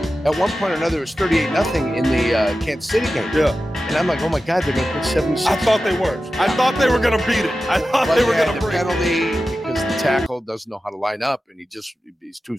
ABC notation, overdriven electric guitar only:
X:1
M:4/4
L:1/8
Q:"Swing" 1/4=140
K:D
V:1 name="Overdriven electric guitar"
z [D,A,=CF] [D,A,CF] z2 [D,A,CF] [D,A,CF] z | z [A,,G,CE] [A,,G,CE] z2 [A,,G,CE] [A,,G,CE] z | z [A,,G,CE] [A,,G,CE] z2 [A,,G,CE] [A,,G,CE] z | z [D,A,=CF] [D,A,CF] z2 [D,A,CF] [D,A,CF] z |
z [D,A,=CF] [D,A,CF] z2 [D,A,CF] [D,A,CF] z | z [A,,G,CE] [A,,G,CE] z2 [A,,G,CE] [A,,G,CE] z |]